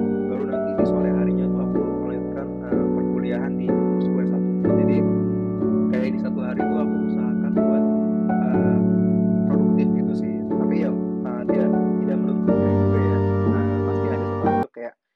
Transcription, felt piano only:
0.00 0.73 G1 medium
0.00 0.73 G2 medium
0.00 0.78 G3 medium
0.00 0.78 A#3 medium
0.00 0.78 D4 medium
0.00 0.78 A#4 medium
0.00 0.47 F#5 medium
0.00 0.79 G5 medium
0.52 0.77 E5 medium
0.78 4.61 B1 medium
0.78 4.61 B2 medium
0.78 1.66 F#3 medium
0.78 1.67 B3 medium
0.78 1.67 D4 medium
0.78 1.67 A4 medium
0.78 1.70 D5 medium
1.74 2.63 F#3 medium
1.74 2.63 B3 medium
1.74 2.63 D4 medium
1.74 2.64 A4 medium
2.71 3.60 F#3 medium
2.71 3.60 B3 medium
2.71 3.60 D4 medium
2.71 3.60 A4 medium
3.67 4.56 F#3 medium
3.67 4.56 B3 medium
3.67 4.57 D4 medium
3.67 4.57 A4 medium
4.64 8.49 A1 medium
4.64 8.49 A2 medium
4.64 5.53 F#3 medium
4.64 5.53 A3 medium
4.64 5.53 D4 medium
4.64 5.53 A4 medium
4.69 5.60 F#4 medium
4.69 6.66 D5 medium
5.60 6.50 F#3 medium
5.60 6.50 A3 medium
5.60 6.50 D4 medium
5.60 6.50 F#4 medium
6.57 7.47 F#3 medium
6.57 7.47 A3 medium
6.57 7.48 D4 medium
6.57 7.48 A4 medium
6.57 7.59 F#5 medium
7.55 8.45 F#3 medium
7.55 8.45 A3 medium
7.55 8.45 D4 medium
7.55 8.45 A4 medium
7.55 8.31 E5 medium
8.29 8.51 F#5 medium
8.53 12.43 A1 medium
8.53 12.43 A2 medium
8.53 9.43 F#3 medium
8.53 9.43 A3 medium
8.53 9.43 D4 medium
8.53 9.43 A4 medium
8.53 9.47 F#5 medium
9.51 10.41 F#3 medium
9.51 10.41 A3 soft
9.51 10.42 D4 medium
9.51 10.42 A4 medium
10.50 11.40 F#3 medium
10.50 11.40 A3 medium
10.50 11.40 D4 medium
10.50 11.41 A4 medium
11.48 12.39 F#3 medium
11.48 12.39 A3 medium
11.48 12.39 D4 medium
11.48 12.39 A4 medium
11.48 11.71 D5 medium
11.73 12.43 F#5 medium
12.47 14.63 G1 medium
12.47 14.63 G2 medium
12.47 13.37 G3 medium
12.47 13.37 A#3 medium
12.47 13.38 D4 medium
12.47 13.38 A#4 medium
12.47 14.49 D5 medium
13.46 14.35 G3 medium
13.46 14.35 A#3 medium
13.46 14.36 D4 medium
13.46 14.36 A#4 medium
14.43 14.63 G3 medium
14.43 14.63 A#3 medium
14.43 14.63 D4 medium
14.43 14.63 A#4 medium
14.43 14.63 G5 medium

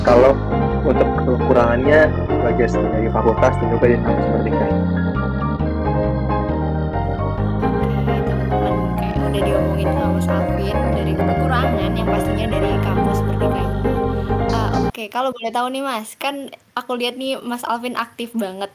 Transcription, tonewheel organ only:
0.00 0.23 G#3 medium
0.00 0.23 C4 medium
0.00 0.23 D#4 medium
0.26 2.00 G#3 medium
0.26 2.00 C4 medium
0.26 2.01 F4 medium
0.26 2.00 A#4 medium
1.60 1.84 G#5 medium
1.85 2.27 D#5 medium
2.04 3.79 F#3 medium
2.04 3.78 D#4 medium
2.04 3.78 F4 medium
2.04 3.79 A4 medium
3.19 3.37 D#5 medium
3.37 3.61 F#5 medium
3.63 4.05 D#5 medium
3.82 5.56 G#3 medium
3.82 5.56 C4 medium
3.82 5.56 D4 medium
3.82 5.56 A#4 medium
5.59 6.47 G#3 medium
5.59 6.47 C4 medium
5.59 6.47 D#4 medium
5.59 5.66 B4 medium
5.65 6.49 C5 medium
6.49 7.36 G3 medium
6.49 7.36 C#4 medium
6.49 7.36 D#4 medium
6.49 7.36 A#4 medium
7.37 8.24 G#3 medium
7.37 8.25 C4 medium
7.37 8.25 G4 medium
7.37 8.24 A#4 medium
7.63 7.81 C5 medium
7.81 8.05 F5 medium
8.06 8.49 D#5 medium
8.26 9.13 G#3 medium
8.26 9.13 D#4 medium
8.26 9.13 F#4 medium
8.26 8.32 A#4 medium
8.31 8.54 C5 medium
8.51 8.69 G#4 medium
8.70 8.94 C5 medium
8.96 9.38 D#5 medium
9.15 10.89 F3 medium
9.15 10.89 C#4 medium
9.15 10.89 D#4 medium
9.15 10.89 C5 medium
10.49 10.90 D#5 medium
10.92 12.67 G3 medium
10.92 12.67 D#4 medium
10.92 12.67 F4 medium
10.92 12.67 C#5 medium
12.27 12.51 A#5 medium
12.51 12.93 F5 medium
12.70 14.90 G#3 medium
12.70 14.90 C4 medium
12.70 14.90 G4 medium
12.70 14.90 A#4 medium

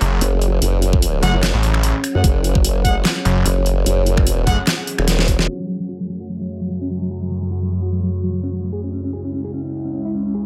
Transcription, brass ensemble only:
1.23 1.33 A3 loud
1.23 1.33 G#4 medium
1.23 1.33 F#5 loud
2.15 2.24 A3 medium
2.15 2.24 G#4 medium
2.15 2.24 F#5 medium
2.85 2.95 A3 medium
2.85 2.95 G#4 medium
2.85 2.95 F#5 loud
4.47 4.57 A3 loud
4.47 4.57 G#4 medium
4.47 4.57 F#5 loud

